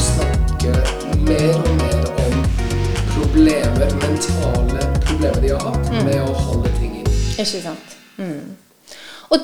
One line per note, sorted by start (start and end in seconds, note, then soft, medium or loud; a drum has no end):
0.00 2.40 D#3 medium
0.00 0.30 G#3 medium
0.00 0.30 B3 medium
0.00 2.40 F#4 loud
0.07 0.18 B1 loud
0.07 open hi-hat medium
0.21 0.31 C#2 medium
0.21 0.34 F#4 medium
0.21 0.34 G#4 medium
0.21 0.34 B4 medium
0.21 0.34 C#5 medium
0.21 closed hi-hat soft
0.34 0.54 D#2 loud
0.34 2.42 A#3 medium
0.34 2.42 C#4 medium
0.34 kick loud
0.34 closed hi-hat medium
0.48 closed hi-hat medium
0.60 0.80 D#2 loud
0.60 closed hi-hat medium
0.74 1.15 F#4 medium
0.74 1.15 A#4 medium
0.74 1.15 C#5 medium
0.74 1.15 D#5 medium
0.74 kick loud
0.74 closed hi-hat medium
0.86 clap loud
0.86 closed hi-hat medium
1.00 closed hi-hat soft
1.13 1.33 F#2 loud
1.13 kick medium
1.13 closed hi-hat medium
1.26 1.68 F#4 medium
1.26 1.68 A#4 medium
1.26 1.68 C#5 medium
1.26 1.68 D#5 loud
1.26 closed hi-hat soft
1.39 1.59 D#3 loud
1.39 snare medium
1.39 closed hi-hat loud
1.53 closed hi-hat medium
1.65 1.86 D#2 loud
1.65 snare medium
1.65 closed hi-hat medium
1.79 2.20 F#4 loud
1.79 2.20 A#4 medium
1.79 2.20 C#5 medium
1.79 2.20 D#5 loud
1.79 closed hi-hat medium
1.91 2.02 D#2 medium
1.91 closed hi-hat loud
2.06 closed hi-hat soft
2.18 2.29 C#2 loud
2.18 snare loud
2.18 open hi-hat medium
2.32 2.41 D#2 medium
2.32 2.44 F#4 medium
2.32 2.44 A#4 medium
2.32 2.44 C#5 medium
2.32 2.44 D#5 loud
2.32 snare loud
2.32 closed hi-hat medium
2.44 2.65 F#1 loud
2.44 4.53 C#3 medium
2.44 2.57 F3 medium
2.44 4.53 F#3 medium
2.44 4.53 A#3 medium
2.44 6.61 F5 medium
2.44 kick loud
2.44 closed hi-hat medium
2.44 downlifter medium
2.58 2.70 A#3 medium
2.58 2.68 F4 medium
2.58 2.68 F#4 medium
2.58 2.68 A#4 loud
2.58 closed hi-hat medium
2.70 2.91 F#1 medium
2.70 2.83 C#4 medium
2.70 3.44 F4 loud
2.70 3.44 F#4 medium
2.70 3.44 A#4 loud
2.70 closed hi-hat medium
2.84 2.96 F#4 medium
2.84 closed hi-hat medium
2.97 3.17 G#1 loud
2.97 clap loud
2.97 closed hi-hat medium
3.11 3.22 A#5 medium
3.11 closed hi-hat soft
3.23 3.43 F#1 medium
3.23 kick medium
3.23 closed hi-hat medium
3.37 closed hi-hat soft
3.49 3.62 C#6 loud
3.49 closed hi-hat medium
3.63 3.73 F#1 loud
3.63 3.94 F4 medium
3.63 3.94 F#4 medium
3.63 3.95 A#4 loud
3.63 3.75 A#5 medium
3.63 closed hi-hat medium
3.76 3.96 F#2 loud
3.76 3.89 F5 medium
3.76 kick medium
3.76 closed hi-hat medium
3.90 4.01 F#4 medium
3.90 closed hi-hat medium
4.02 4.13 F#2 loud
4.02 4.15 C#4 medium
4.02 4.54 F4 loud
4.02 4.54 F#4 medium
4.02 4.54 A#4 loud
4.02 clap loud
4.02 closed hi-hat loud
4.16 4.28 A#3 medium
4.16 closed hi-hat soft
4.28 4.39 F2 medium
4.28 4.42 F3 medium
4.28 open hi-hat medium
4.42 4.52 B1 medium
4.42 4.54 A#3 medium
4.42 closed hi-hat soft
4.55 4.75 C#2 loud
4.55 6.63 C#3 medium
4.55 4.68 F3 loud
4.55 6.63 G#3 medium
4.55 6.63 B3 medium
4.55 kick loud
4.55 closed hi-hat medium
4.69 4.80 B3 medium
4.69 4.78 C#4 medium
4.69 4.79 F4 medium
4.69 4.79 B4 loud
4.69 closed hi-hat medium
4.81 5.07 C#2 loud
4.81 4.94 C#4 medium
4.81 5.54 C#4 medium
4.81 5.54 F4 medium
4.81 5.55 B4 loud
4.81 closed hi-hat medium
4.95 5.06 G#4 medium
4.95 kick loud
4.95 closed hi-hat medium
5.07 5.28 D#2 loud
5.07 clap loud
5.07 closed hi-hat medium
5.21 5.33 B5 medium
5.21 closed hi-hat soft
5.34 5.54 C#2 medium
5.34 kick medium
5.34 closed hi-hat medium
5.48 closed hi-hat soft
5.60 5.73 C#6 loud
5.60 closed hi-hat loud
5.60 high tom medium
5.74 5.88 C#2 loud
5.74 6.05 C#4 medium
5.74 6.05 F4 medium
5.74 6.05 B4 loud
5.74 5.85 B5 medium
5.74 closed hi-hat medium
5.74 high tom medium
5.86 6.07 C#3 loud
5.86 5.99 F5 medium
5.86 6.11 F5 medium
5.86 closed hi-hat medium
5.86 mid tom medium
6.00 6.12 G#4 medium
6.00 closed hi-hat medium
6.00 mid tom medium
6.12 6.23 C#3 loud
6.12 6.26 C#4 medium
6.12 6.65 C#4 loud
6.12 6.65 F4 medium
6.12 6.65 B4 loud
6.12 6.37 G#5 medium
6.12 closed hi-hat loud
6.12 mid tom medium
6.27 6.38 B3 medium
6.27 closed hi-hat soft
6.27 mid tom medium
6.39 6.50 C#2 medium
6.39 6.52 F3 medium
6.39 6.63 B5 medium
6.39 floor tom loud
6.39 open hi-hat medium
6.53 6.62 F#1 loud
6.53 6.64 B3 medium
6.53 closed hi-hat soft
6.53 floor tom medium
6.65 6.81 G#1 loud
6.65 6.90 D#3 medium
6.65 6.81 F#3 medium
6.65 6.90 G#3 medium
6.65 6.90 B3 medium
6.65 6.81 B3 medium
6.65 6.81 D#4 medium
6.65 6.90 F#4 medium
6.65 6.81 F#4 medium
6.65 6.81 G#4 loud
6.65 6.81 G#4 medium
6.65 kick loud
6.65 snare medium
7.05 7.30 G#1 loud
7.05 7.30 F#3 medium
7.05 7.30 B3 medium
7.05 7.30 D#4 medium
7.05 7.30 F#4 medium
7.05 7.30 G#4 loud
7.05 7.30 G#4 medium
7.05 kick loud
7.05 crash medium